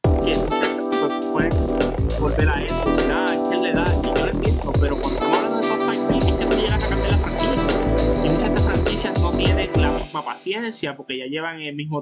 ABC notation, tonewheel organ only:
X:1
M:4/4
L:1/16
Q:"Swing 16ths" 1/4=102
K:Em
V:1 name="Tonewheel organ"
[B,DEG]3 [B,DEG]6- [B,DEG] [B,DEG] [B,DEG]2 z3 | z3 [B,DEG]6- [B,DEG] [B,DEG] [B,DEG]2 z3 | z3 [B,DEG]6- [B,DEG] [B,DEG] [B,DEG]2 z3 | z3 [B,DEG]6- [B,DEG] [B,DEG]2 z [B,DEG] [B,DEG]2 |
[B,DEG] z [B,DEG]2 z12 |]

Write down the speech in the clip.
que mucha gente pues, puede volver a eso y decir, ah, es que él le da, y yo lo entiendo, pero cuando estamos hablando de top 5 pick, es que tú llegas a cambiar la franquicia. Y muchas de estas franquicias no tienen la misma paciencia porque ya llevan el mismo